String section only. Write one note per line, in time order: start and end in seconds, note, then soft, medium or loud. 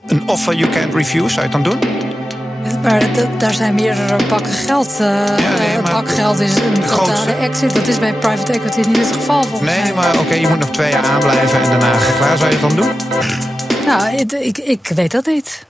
0.04 4.75 C3 medium
0.04 4.75 A3 medium
0.04 2.39 G4 medium
2.42 4.77 F#4 medium
4.78 9.50 D3 medium
4.78 9.50 C4 medium
4.78 14.23 G4 medium
9.54 14.23 C3 medium
9.54 14.23 A3 medium